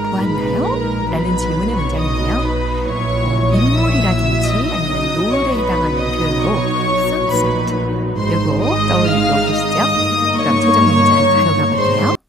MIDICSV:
0, 0, Header, 1, 6, 480
1, 0, Start_track
1, 0, Tempo, 892857
1, 590, Time_signature, 4, 2, 24, 8
1, 2500, Tempo, 883652
1, 5860, Tempo, 944882
1, 6529, End_track
2, 0, Start_track
2, 0, Title_t, "Violin section"
2, 0, Program_c, 0, 48
2, 0, Note_on_c, 0, 82, 89
2, 106, Note_off_c, 0, 82, 0
2, 106, Note_on_c, 0, 83, 92
2, 346, Note_on_c, 0, 82, 90
2, 350, Note_off_c, 0, 83, 0
2, 589, Note_off_c, 0, 82, 0
2, 595, Note_on_c, 0, 83, 95
2, 951, Note_off_c, 0, 83, 0
2, 952, Note_on_c, 0, 85, 86
2, 1064, Note_on_c, 0, 87, 92
2, 1070, Note_off_c, 0, 85, 0
2, 1300, Note_off_c, 0, 87, 0
2, 1306, Note_on_c, 0, 83, 90
2, 1542, Note_on_c, 0, 85, 97
2, 1545, Note_off_c, 0, 83, 0
2, 1893, Note_off_c, 0, 85, 0
2, 1905, Note_on_c, 0, 87, 105
2, 2020, Note_off_c, 0, 87, 0
2, 2025, Note_on_c, 0, 88, 104
2, 2381, Note_off_c, 0, 88, 0
2, 2388, Note_on_c, 0, 87, 108
2, 2864, Note_on_c, 0, 85, 101
2, 2866, Note_off_c, 0, 87, 0
2, 2980, Note_on_c, 0, 83, 95
2, 2982, Note_off_c, 0, 85, 0
2, 3217, Note_on_c, 0, 87, 108
2, 3221, Note_off_c, 0, 83, 0
2, 3457, Note_on_c, 0, 85, 113
2, 3461, Note_off_c, 0, 87, 0
2, 3938, Note_off_c, 0, 85, 0
2, 3938, Note_on_c, 0, 83, 95
2, 4178, Note_off_c, 0, 83, 0
2, 4418, Note_on_c, 0, 84, 105
2, 4643, Note_off_c, 0, 84, 0
2, 4665, Note_on_c, 0, 87, 113
2, 4893, Note_on_c, 0, 89, 113
2, 4906, Note_off_c, 0, 87, 0
2, 5130, Note_on_c, 0, 87, 127
2, 5137, Note_off_c, 0, 89, 0
2, 5608, Note_on_c, 0, 85, 127
2, 5611, Note_off_c, 0, 87, 0
2, 6328, Note_off_c, 0, 85, 0
2, 6332, Note_on_c, 0, 84, 119
2, 6529, Note_off_c, 0, 84, 0
2, 6529, End_track
3, 0, Start_track
3, 0, Title_t, "Violin section"
3, 0, Program_c, 1, 48
3, 0, Note_on_c, 1, 70, 80
3, 86, Note_off_c, 1, 70, 0
3, 99, Note_on_c, 1, 71, 79
3, 347, Note_off_c, 1, 71, 0
3, 349, Note_on_c, 1, 70, 76
3, 589, Note_on_c, 1, 71, 75
3, 590, Note_off_c, 1, 70, 0
3, 941, Note_off_c, 1, 71, 0
3, 952, Note_on_c, 1, 73, 79
3, 1068, Note_on_c, 1, 75, 90
3, 1070, Note_off_c, 1, 73, 0
3, 1305, Note_on_c, 1, 71, 78
3, 1307, Note_off_c, 1, 75, 0
3, 1544, Note_off_c, 1, 71, 0
3, 1545, Note_on_c, 1, 73, 89
3, 1897, Note_on_c, 1, 75, 84
3, 1902, Note_off_c, 1, 73, 0
3, 2019, Note_off_c, 1, 75, 0
3, 2026, Note_on_c, 1, 76, 91
3, 2380, Note_on_c, 1, 75, 90
3, 2382, Note_off_c, 1, 76, 0
3, 2862, Note_off_c, 1, 75, 0
3, 2866, Note_on_c, 1, 73, 82
3, 2983, Note_off_c, 1, 73, 0
3, 2983, Note_on_c, 1, 71, 92
3, 3217, Note_off_c, 1, 71, 0
3, 3222, Note_on_c, 1, 75, 93
3, 3463, Note_off_c, 1, 75, 0
3, 3471, Note_on_c, 1, 73, 97
3, 3946, Note_off_c, 1, 73, 0
3, 3947, Note_on_c, 1, 71, 83
3, 4183, Note_off_c, 1, 71, 0
3, 4417, Note_on_c, 1, 72, 88
3, 4643, Note_off_c, 1, 72, 0
3, 4657, Note_on_c, 1, 75, 102
3, 4897, Note_off_c, 1, 75, 0
3, 4909, Note_on_c, 1, 77, 104
3, 5137, Note_on_c, 1, 75, 102
3, 5145, Note_off_c, 1, 77, 0
3, 5605, Note_off_c, 1, 75, 0
3, 5623, Note_on_c, 1, 73, 113
3, 6335, Note_off_c, 1, 73, 0
3, 6338, Note_on_c, 1, 72, 102
3, 6529, Note_off_c, 1, 72, 0
3, 6529, End_track
4, 0, Start_track
4, 0, Title_t, "Viola section"
4, 0, Program_c, 2, 48
4, 0, Note_on_c, 2, 56, 72
4, 0, Note_on_c, 2, 63, 68
4, 83, Note_off_c, 2, 56, 0
4, 85, Note_off_c, 2, 63, 0
4, 94, Note_on_c, 2, 63, 65
4, 95, Note_on_c, 2, 56, 62
4, 573, Note_off_c, 2, 63, 0
4, 576, Note_off_c, 2, 56, 0
4, 580, Note_on_c, 2, 54, 67
4, 580, Note_on_c, 2, 63, 67
4, 1053, Note_off_c, 2, 54, 0
4, 1053, Note_off_c, 2, 63, 0
4, 1064, Note_on_c, 2, 54, 70
4, 1065, Note_on_c, 2, 63, 69
4, 1533, Note_off_c, 2, 54, 0
4, 1534, Note_off_c, 2, 63, 0
4, 1547, Note_on_c, 2, 64, 65
4, 1548, Note_on_c, 2, 54, 72
4, 2010, Note_off_c, 2, 64, 0
4, 2013, Note_off_c, 2, 54, 0
4, 2017, Note_on_c, 2, 64, 69
4, 2019, Note_on_c, 2, 54, 71
4, 2488, Note_off_c, 2, 64, 0
4, 2489, Note_off_c, 2, 54, 0
4, 2500, Note_on_c, 2, 54, 75
4, 2500, Note_on_c, 2, 63, 75
4, 2972, Note_off_c, 2, 54, 0
4, 2977, Note_off_c, 2, 63, 0
4, 2983, Note_on_c, 2, 54, 79
4, 2983, Note_on_c, 2, 63, 77
4, 3923, Note_off_c, 2, 54, 0
4, 3923, Note_off_c, 2, 63, 0
4, 3940, Note_on_c, 2, 54, 78
4, 3941, Note_on_c, 2, 63, 76
4, 4408, Note_off_c, 2, 54, 0
4, 4409, Note_off_c, 2, 63, 0
4, 4418, Note_on_c, 2, 56, 82
4, 4418, Note_on_c, 2, 63, 87
4, 5359, Note_off_c, 2, 56, 0
4, 5359, Note_off_c, 2, 63, 0
4, 5375, Note_on_c, 2, 63, 89
4, 5377, Note_on_c, 2, 58, 89
4, 6312, Note_off_c, 2, 63, 0
4, 6326, Note_on_c, 2, 56, 98
4, 6328, Note_on_c, 2, 63, 89
4, 6331, Note_off_c, 2, 58, 0
4, 6529, Note_off_c, 2, 56, 0
4, 6529, Note_off_c, 2, 63, 0
4, 6529, End_track
5, 0, Start_track
5, 0, Title_t, "Cello section"
5, 0, Program_c, 3, 48
5, 0, Note_on_c, 3, 44, 70
5, 78, Note_off_c, 3, 44, 0
5, 94, Note_on_c, 3, 46, 63
5, 576, Note_off_c, 3, 46, 0
5, 595, Note_on_c, 3, 47, 72
5, 1548, Note_off_c, 3, 47, 0
5, 1549, Note_on_c, 3, 46, 78
5, 2497, Note_on_c, 3, 47, 74
5, 2502, Note_off_c, 3, 46, 0
5, 3919, Note_off_c, 3, 47, 0
5, 3937, Note_on_c, 3, 46, 75
5, 4407, Note_off_c, 3, 46, 0
5, 4420, Note_on_c, 3, 44, 90
5, 5361, Note_off_c, 3, 44, 0
5, 5376, Note_on_c, 3, 43, 89
5, 6322, Note_on_c, 3, 44, 95
5, 6330, Note_off_c, 3, 43, 0
5, 6529, Note_off_c, 3, 44, 0
5, 6529, End_track
6, 0, Start_track
6, 0, Title_t, "Double bass section"
6, 0, Program_c, 4, 48
6, 0, Note_on_c, 4, 32, 69
6, 79, Note_off_c, 4, 32, 0
6, 97, Note_on_c, 4, 34, 62
6, 578, Note_off_c, 4, 34, 0
6, 586, Note_on_c, 4, 35, 73
6, 1539, Note_on_c, 4, 34, 77
6, 1543, Note_off_c, 4, 35, 0
6, 2497, Note_off_c, 4, 34, 0
6, 2498, Note_on_c, 4, 35, 81
6, 3919, Note_off_c, 4, 35, 0
6, 3935, Note_on_c, 4, 34, 78
6, 4406, Note_off_c, 4, 34, 0
6, 4410, Note_on_c, 4, 32, 90
6, 5356, Note_off_c, 4, 32, 0
6, 5369, Note_on_c, 4, 31, 93
6, 6321, Note_on_c, 4, 32, 99
6, 6327, Note_off_c, 4, 31, 0
6, 6529, Note_off_c, 4, 32, 0
6, 6529, End_track
0, 0, End_of_file